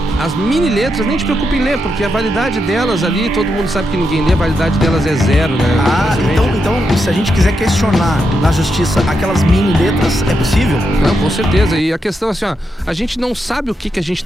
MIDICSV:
0, 0, Header, 1, 4, 480
1, 0, Start_track
1, 0, Tempo, 520833
1, 97, Time_signature, 4, 2, 24, 8
1, 10882, End_track
2, 0, Start_track
2, 0, Title_t, "Distorted electric guitar"
2, 0, Program_c, 0, 30
2, 0, Note_on_c, 0, 55, 64
2, 84, Note_on_c, 0, 43, 92
2, 97, Note_on_c, 0, 50, 94
2, 109, Note_off_c, 0, 55, 0
2, 113, Note_on_c, 0, 55, 112
2, 327, Note_off_c, 0, 55, 0
2, 330, Note_on_c, 0, 55, 63
2, 351, Note_off_c, 0, 50, 0
2, 362, Note_on_c, 0, 50, 49
2, 804, Note_off_c, 0, 55, 0
2, 808, Note_on_c, 0, 55, 67
2, 827, Note_off_c, 0, 50, 0
2, 838, Note_on_c, 0, 50, 54
2, 1046, Note_off_c, 0, 43, 0
2, 1049, Note_on_c, 0, 43, 94
2, 1057, Note_off_c, 0, 50, 0
2, 1068, Note_on_c, 0, 50, 80
2, 1080, Note_off_c, 0, 55, 0
2, 1083, Note_on_c, 0, 55, 93
2, 1288, Note_off_c, 0, 55, 0
2, 1291, Note_on_c, 0, 55, 63
2, 1313, Note_off_c, 0, 50, 0
2, 1324, Note_on_c, 0, 50, 50
2, 1527, Note_off_c, 0, 43, 0
2, 1531, Note_on_c, 0, 43, 62
2, 1538, Note_off_c, 0, 50, 0
2, 1549, Note_on_c, 0, 50, 64
2, 1559, Note_off_c, 0, 55, 0
2, 1562, Note_on_c, 0, 55, 72
2, 1775, Note_off_c, 0, 55, 0
2, 1779, Note_on_c, 0, 55, 68
2, 1800, Note_off_c, 0, 50, 0
2, 1811, Note_on_c, 0, 50, 59
2, 2021, Note_off_c, 0, 43, 0
2, 2024, Note_on_c, 0, 43, 89
2, 2032, Note_off_c, 0, 50, 0
2, 2043, Note_on_c, 0, 50, 91
2, 2052, Note_off_c, 0, 55, 0
2, 2056, Note_on_c, 0, 55, 86
2, 2255, Note_off_c, 0, 55, 0
2, 2259, Note_on_c, 0, 55, 64
2, 2280, Note_off_c, 0, 50, 0
2, 2291, Note_on_c, 0, 50, 50
2, 2741, Note_off_c, 0, 55, 0
2, 2745, Note_on_c, 0, 55, 61
2, 2761, Note_off_c, 0, 50, 0
2, 2773, Note_on_c, 0, 50, 50
2, 2981, Note_off_c, 0, 43, 0
2, 2985, Note_on_c, 0, 43, 74
2, 2990, Note_off_c, 0, 50, 0
2, 3001, Note_on_c, 0, 50, 95
2, 3011, Note_off_c, 0, 55, 0
2, 3015, Note_on_c, 0, 55, 105
2, 3219, Note_off_c, 0, 55, 0
2, 3223, Note_on_c, 0, 55, 65
2, 3245, Note_off_c, 0, 50, 0
2, 3256, Note_on_c, 0, 50, 52
2, 3457, Note_off_c, 0, 43, 0
2, 3461, Note_on_c, 0, 43, 61
2, 3470, Note_off_c, 0, 50, 0
2, 3481, Note_on_c, 0, 50, 64
2, 3489, Note_off_c, 0, 55, 0
2, 3492, Note_on_c, 0, 55, 67
2, 3696, Note_off_c, 0, 55, 0
2, 3699, Note_on_c, 0, 55, 68
2, 3718, Note_off_c, 0, 50, 0
2, 3730, Note_on_c, 0, 50, 55
2, 3941, Note_off_c, 0, 43, 0
2, 3944, Note_on_c, 0, 43, 91
2, 3949, Note_off_c, 0, 50, 0
2, 3960, Note_on_c, 0, 50, 88
2, 3970, Note_off_c, 0, 55, 0
2, 3974, Note_on_c, 0, 55, 86
2, 4186, Note_off_c, 0, 55, 0
2, 4190, Note_on_c, 0, 55, 70
2, 4208, Note_off_c, 0, 50, 0
2, 4219, Note_on_c, 0, 50, 46
2, 4665, Note_off_c, 0, 55, 0
2, 4668, Note_on_c, 0, 55, 73
2, 4687, Note_off_c, 0, 50, 0
2, 4698, Note_on_c, 0, 50, 56
2, 4898, Note_off_c, 0, 43, 0
2, 4902, Note_on_c, 0, 43, 73
2, 4906, Note_off_c, 0, 50, 0
2, 4917, Note_on_c, 0, 50, 94
2, 4929, Note_off_c, 0, 55, 0
2, 4933, Note_on_c, 0, 55, 105
2, 5146, Note_off_c, 0, 55, 0
2, 5150, Note_on_c, 0, 55, 63
2, 5169, Note_off_c, 0, 50, 0
2, 5180, Note_on_c, 0, 50, 46
2, 5379, Note_off_c, 0, 43, 0
2, 5383, Note_on_c, 0, 43, 60
2, 5389, Note_off_c, 0, 50, 0
2, 5400, Note_on_c, 0, 50, 69
2, 5411, Note_off_c, 0, 55, 0
2, 5415, Note_on_c, 0, 55, 64
2, 5622, Note_off_c, 0, 55, 0
2, 5626, Note_on_c, 0, 55, 70
2, 5646, Note_off_c, 0, 50, 0
2, 5657, Note_on_c, 0, 50, 59
2, 5864, Note_off_c, 0, 43, 0
2, 5868, Note_on_c, 0, 43, 85
2, 5872, Note_off_c, 0, 50, 0
2, 5883, Note_on_c, 0, 50, 91
2, 5894, Note_off_c, 0, 55, 0
2, 5898, Note_on_c, 0, 55, 99
2, 6102, Note_off_c, 0, 55, 0
2, 6106, Note_on_c, 0, 55, 74
2, 6128, Note_off_c, 0, 50, 0
2, 6139, Note_on_c, 0, 50, 58
2, 6578, Note_off_c, 0, 55, 0
2, 6582, Note_on_c, 0, 55, 63
2, 6603, Note_off_c, 0, 50, 0
2, 6615, Note_on_c, 0, 50, 55
2, 6815, Note_off_c, 0, 43, 0
2, 6819, Note_on_c, 0, 43, 92
2, 6828, Note_off_c, 0, 50, 0
2, 6839, Note_on_c, 0, 50, 92
2, 6850, Note_off_c, 0, 55, 0
2, 6854, Note_on_c, 0, 55, 101
2, 7061, Note_off_c, 0, 55, 0
2, 7065, Note_on_c, 0, 55, 65
2, 7084, Note_off_c, 0, 50, 0
2, 7095, Note_on_c, 0, 50, 51
2, 7296, Note_off_c, 0, 43, 0
2, 7300, Note_on_c, 0, 43, 60
2, 7304, Note_off_c, 0, 50, 0
2, 7315, Note_on_c, 0, 50, 72
2, 7329, Note_off_c, 0, 55, 0
2, 7333, Note_on_c, 0, 55, 72
2, 7538, Note_off_c, 0, 55, 0
2, 7541, Note_on_c, 0, 55, 80
2, 7562, Note_off_c, 0, 50, 0
2, 7573, Note_on_c, 0, 50, 55
2, 7778, Note_off_c, 0, 43, 0
2, 7782, Note_on_c, 0, 43, 84
2, 7790, Note_off_c, 0, 50, 0
2, 7801, Note_on_c, 0, 50, 100
2, 7811, Note_off_c, 0, 55, 0
2, 7815, Note_on_c, 0, 55, 104
2, 8021, Note_off_c, 0, 55, 0
2, 8025, Note_on_c, 0, 55, 75
2, 8045, Note_off_c, 0, 50, 0
2, 8056, Note_on_c, 0, 50, 57
2, 8501, Note_off_c, 0, 55, 0
2, 8505, Note_on_c, 0, 55, 63
2, 8524, Note_off_c, 0, 50, 0
2, 8535, Note_on_c, 0, 50, 58
2, 8734, Note_off_c, 0, 43, 0
2, 8738, Note_on_c, 0, 43, 86
2, 8744, Note_off_c, 0, 50, 0
2, 8755, Note_on_c, 0, 50, 94
2, 8764, Note_off_c, 0, 55, 0
2, 8767, Note_on_c, 0, 55, 111
2, 8978, Note_off_c, 0, 55, 0
2, 8982, Note_on_c, 0, 55, 59
2, 9002, Note_off_c, 0, 50, 0
2, 9013, Note_on_c, 0, 50, 53
2, 9220, Note_off_c, 0, 43, 0
2, 9224, Note_on_c, 0, 43, 61
2, 9228, Note_off_c, 0, 50, 0
2, 9239, Note_on_c, 0, 50, 68
2, 9248, Note_off_c, 0, 55, 0
2, 9252, Note_on_c, 0, 55, 72
2, 9461, Note_off_c, 0, 55, 0
2, 9464, Note_on_c, 0, 55, 65
2, 9486, Note_off_c, 0, 50, 0
2, 9497, Note_on_c, 0, 50, 57
2, 9698, Note_off_c, 0, 43, 0
2, 9702, Note_on_c, 0, 43, 95
2, 9706, Note_off_c, 0, 50, 0
2, 9717, Note_on_c, 0, 50, 90
2, 9721, Note_off_c, 0, 55, 0
2, 9732, Note_on_c, 0, 55, 108
2, 9921, Note_off_c, 0, 55, 0
2, 9932, Note_on_c, 0, 55, 68
2, 9957, Note_off_c, 0, 50, 0
2, 9968, Note_on_c, 0, 50, 50
2, 10182, Note_off_c, 0, 43, 0
2, 10403, Note_off_c, 0, 55, 0
2, 10414, Note_on_c, 0, 55, 67
2, 10434, Note_off_c, 0, 50, 0
2, 10446, Note_on_c, 0, 50, 52
2, 10650, Note_on_c, 0, 43, 83
2, 10656, Note_off_c, 0, 50, 0
2, 10668, Note_on_c, 0, 50, 86
2, 10672, Note_off_c, 0, 55, 0
2, 10683, Note_on_c, 0, 55, 99
2, 10882, Note_off_c, 0, 43, 0
2, 10882, Note_off_c, 0, 50, 0
2, 10882, Note_off_c, 0, 55, 0
2, 10882, End_track
3, 0, Start_track
3, 0, Title_t, "Fingered electric bass"
3, 0, Program_c, 1, 33
3, 3953, Note_on_c, 1, 31, 86
3, 4395, Note_off_c, 1, 31, 0
3, 4427, Note_on_c, 1, 38, 83
3, 4644, Note_off_c, 1, 38, 0
3, 4790, Note_on_c, 1, 43, 85
3, 5006, Note_off_c, 1, 43, 0
3, 5147, Note_on_c, 1, 29, 101
3, 5364, Note_off_c, 1, 29, 0
3, 5508, Note_on_c, 1, 31, 89
3, 5833, Note_off_c, 1, 31, 0
3, 5871, Note_on_c, 1, 31, 88
3, 6314, Note_off_c, 1, 31, 0
3, 6346, Note_on_c, 1, 43, 96
3, 6564, Note_off_c, 1, 43, 0
3, 6698, Note_on_c, 1, 31, 79
3, 6920, Note_off_c, 1, 31, 0
3, 7066, Note_on_c, 1, 43, 96
3, 7283, Note_off_c, 1, 43, 0
3, 7421, Note_on_c, 1, 34, 85
3, 7640, Note_off_c, 1, 34, 0
3, 7784, Note_on_c, 1, 31, 106
3, 8229, Note_off_c, 1, 31, 0
3, 8261, Note_on_c, 1, 38, 85
3, 8480, Note_off_c, 1, 38, 0
3, 8624, Note_on_c, 1, 43, 90
3, 8841, Note_off_c, 1, 43, 0
3, 8976, Note_on_c, 1, 29, 99
3, 9196, Note_off_c, 1, 29, 0
3, 9349, Note_on_c, 1, 31, 82
3, 9671, Note_off_c, 1, 31, 0
3, 9705, Note_on_c, 1, 31, 101
3, 10146, Note_off_c, 1, 31, 0
3, 10182, Note_on_c, 1, 43, 93
3, 10398, Note_off_c, 1, 43, 0
3, 10542, Note_on_c, 1, 31, 76
3, 10758, Note_off_c, 1, 31, 0
3, 10882, End_track
4, 0, Start_track
4, 0, Title_t, "Drums"
4, 3952, Note_on_c, 9, 36, 100
4, 3952, Note_on_c, 9, 43, 83
4, 3957, Note_on_c, 9, 82, 57
4, 4044, Note_off_c, 9, 36, 0
4, 4044, Note_off_c, 9, 43, 0
4, 4049, Note_off_c, 9, 82, 0
4, 4199, Note_on_c, 9, 82, 88
4, 4291, Note_off_c, 9, 82, 0
4, 4316, Note_on_c, 9, 82, 24
4, 4408, Note_off_c, 9, 82, 0
4, 4433, Note_on_c, 9, 43, 70
4, 4433, Note_on_c, 9, 47, 79
4, 4433, Note_on_c, 9, 82, 64
4, 4444, Note_on_c, 9, 38, 73
4, 4525, Note_off_c, 9, 43, 0
4, 4525, Note_off_c, 9, 47, 0
4, 4525, Note_off_c, 9, 82, 0
4, 4536, Note_off_c, 9, 38, 0
4, 4674, Note_on_c, 9, 82, 73
4, 4766, Note_off_c, 9, 82, 0
4, 4795, Note_on_c, 9, 43, 74
4, 4887, Note_off_c, 9, 43, 0
4, 4915, Note_on_c, 9, 36, 123
4, 4917, Note_on_c, 9, 82, 65
4, 5007, Note_off_c, 9, 36, 0
4, 5009, Note_off_c, 9, 82, 0
4, 5157, Note_on_c, 9, 82, 81
4, 5158, Note_on_c, 9, 43, 76
4, 5249, Note_off_c, 9, 82, 0
4, 5250, Note_off_c, 9, 43, 0
4, 5395, Note_on_c, 9, 82, 64
4, 5397, Note_on_c, 9, 43, 83
4, 5397, Note_on_c, 9, 47, 68
4, 5409, Note_on_c, 9, 38, 75
4, 5487, Note_off_c, 9, 82, 0
4, 5490, Note_off_c, 9, 43, 0
4, 5490, Note_off_c, 9, 47, 0
4, 5501, Note_off_c, 9, 38, 0
4, 5633, Note_on_c, 9, 47, 72
4, 5633, Note_on_c, 9, 82, 88
4, 5725, Note_off_c, 9, 47, 0
4, 5726, Note_off_c, 9, 82, 0
4, 5753, Note_on_c, 9, 47, 72
4, 5755, Note_on_c, 9, 82, 28
4, 5846, Note_off_c, 9, 47, 0
4, 5847, Note_off_c, 9, 82, 0
4, 5867, Note_on_c, 9, 82, 65
4, 5873, Note_on_c, 9, 36, 92
4, 5875, Note_on_c, 9, 43, 74
4, 5959, Note_off_c, 9, 82, 0
4, 5965, Note_off_c, 9, 36, 0
4, 5967, Note_off_c, 9, 43, 0
4, 6113, Note_on_c, 9, 82, 95
4, 6205, Note_off_c, 9, 82, 0
4, 6237, Note_on_c, 9, 82, 22
4, 6330, Note_off_c, 9, 82, 0
4, 6354, Note_on_c, 9, 43, 87
4, 6354, Note_on_c, 9, 47, 71
4, 6358, Note_on_c, 9, 82, 69
4, 6365, Note_on_c, 9, 38, 73
4, 6446, Note_off_c, 9, 43, 0
4, 6446, Note_off_c, 9, 47, 0
4, 6450, Note_off_c, 9, 82, 0
4, 6457, Note_off_c, 9, 38, 0
4, 6592, Note_on_c, 9, 82, 74
4, 6684, Note_off_c, 9, 82, 0
4, 6709, Note_on_c, 9, 43, 78
4, 6802, Note_off_c, 9, 43, 0
4, 6830, Note_on_c, 9, 36, 116
4, 6833, Note_on_c, 9, 82, 67
4, 6922, Note_off_c, 9, 36, 0
4, 6925, Note_off_c, 9, 82, 0
4, 7071, Note_on_c, 9, 43, 80
4, 7074, Note_on_c, 9, 82, 90
4, 7163, Note_off_c, 9, 43, 0
4, 7166, Note_off_c, 9, 82, 0
4, 7312, Note_on_c, 9, 43, 81
4, 7312, Note_on_c, 9, 47, 74
4, 7314, Note_on_c, 9, 82, 76
4, 7323, Note_on_c, 9, 38, 76
4, 7404, Note_off_c, 9, 43, 0
4, 7404, Note_off_c, 9, 47, 0
4, 7406, Note_off_c, 9, 82, 0
4, 7415, Note_off_c, 9, 38, 0
4, 7548, Note_on_c, 9, 47, 71
4, 7552, Note_on_c, 9, 82, 89
4, 7640, Note_off_c, 9, 47, 0
4, 7644, Note_off_c, 9, 82, 0
4, 7666, Note_on_c, 9, 47, 69
4, 7677, Note_on_c, 9, 82, 30
4, 7758, Note_off_c, 9, 47, 0
4, 7769, Note_off_c, 9, 82, 0
4, 7786, Note_on_c, 9, 36, 88
4, 7786, Note_on_c, 9, 43, 79
4, 7790, Note_on_c, 9, 82, 80
4, 7878, Note_off_c, 9, 36, 0
4, 7878, Note_off_c, 9, 43, 0
4, 7882, Note_off_c, 9, 82, 0
4, 8034, Note_on_c, 9, 82, 105
4, 8126, Note_off_c, 9, 82, 0
4, 8154, Note_on_c, 9, 82, 23
4, 8246, Note_off_c, 9, 82, 0
4, 8266, Note_on_c, 9, 43, 79
4, 8266, Note_on_c, 9, 47, 65
4, 8273, Note_on_c, 9, 82, 73
4, 8278, Note_on_c, 9, 38, 76
4, 8359, Note_off_c, 9, 43, 0
4, 8359, Note_off_c, 9, 47, 0
4, 8365, Note_off_c, 9, 82, 0
4, 8370, Note_off_c, 9, 38, 0
4, 8511, Note_on_c, 9, 82, 84
4, 8603, Note_off_c, 9, 82, 0
4, 8621, Note_on_c, 9, 43, 89
4, 8713, Note_off_c, 9, 43, 0
4, 8744, Note_on_c, 9, 36, 117
4, 8744, Note_on_c, 9, 82, 55
4, 8836, Note_off_c, 9, 36, 0
4, 8836, Note_off_c, 9, 82, 0
4, 8984, Note_on_c, 9, 43, 85
4, 8993, Note_on_c, 9, 82, 74
4, 9076, Note_off_c, 9, 43, 0
4, 9085, Note_off_c, 9, 82, 0
4, 9227, Note_on_c, 9, 43, 79
4, 9227, Note_on_c, 9, 47, 68
4, 9231, Note_on_c, 9, 82, 61
4, 9238, Note_on_c, 9, 38, 65
4, 9319, Note_off_c, 9, 43, 0
4, 9319, Note_off_c, 9, 47, 0
4, 9323, Note_off_c, 9, 82, 0
4, 9330, Note_off_c, 9, 38, 0
4, 9467, Note_on_c, 9, 47, 74
4, 9477, Note_on_c, 9, 82, 78
4, 9559, Note_off_c, 9, 47, 0
4, 9569, Note_off_c, 9, 82, 0
4, 9587, Note_on_c, 9, 47, 64
4, 9592, Note_on_c, 9, 82, 24
4, 9679, Note_off_c, 9, 47, 0
4, 9684, Note_off_c, 9, 82, 0
4, 9705, Note_on_c, 9, 36, 108
4, 9705, Note_on_c, 9, 43, 79
4, 9718, Note_on_c, 9, 82, 61
4, 9797, Note_off_c, 9, 36, 0
4, 9797, Note_off_c, 9, 43, 0
4, 9810, Note_off_c, 9, 82, 0
4, 9953, Note_on_c, 9, 82, 83
4, 10045, Note_off_c, 9, 82, 0
4, 10076, Note_on_c, 9, 82, 21
4, 10169, Note_off_c, 9, 82, 0
4, 10181, Note_on_c, 9, 43, 83
4, 10181, Note_on_c, 9, 47, 70
4, 10191, Note_on_c, 9, 82, 65
4, 10192, Note_on_c, 9, 38, 70
4, 10273, Note_off_c, 9, 43, 0
4, 10273, Note_off_c, 9, 47, 0
4, 10283, Note_off_c, 9, 82, 0
4, 10284, Note_off_c, 9, 38, 0
4, 10427, Note_on_c, 9, 82, 66
4, 10519, Note_off_c, 9, 82, 0
4, 10541, Note_on_c, 9, 43, 77
4, 10547, Note_on_c, 9, 82, 21
4, 10633, Note_off_c, 9, 43, 0
4, 10639, Note_off_c, 9, 82, 0
4, 10662, Note_on_c, 9, 36, 104
4, 10667, Note_on_c, 9, 82, 56
4, 10754, Note_off_c, 9, 36, 0
4, 10759, Note_off_c, 9, 82, 0
4, 10882, End_track
0, 0, End_of_file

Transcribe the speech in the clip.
as mini letras, nem te preocupe em ler, porque a validade delas ali, todo mundo sabe que ninguém lê, a validade delas é zero, né? Ah, Facilmente- então, então, se a gente quiser questionar na justiça aquelas mini letras, é possível? Não, com certeza. E a questão é assim, ó, a gente não sabe o que, que a gente